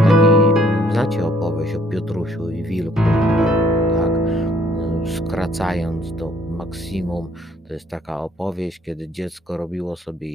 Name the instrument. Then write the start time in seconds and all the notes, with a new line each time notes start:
harp
Already playing: A2 C#5 E5
0.00 E3 G#3
0.06 D4 B4
0.56 G#4
2.96 A1
3.05 E2
3.13 E3
3.21 A3
3.29 C#4
3.38 E4
3.46 A4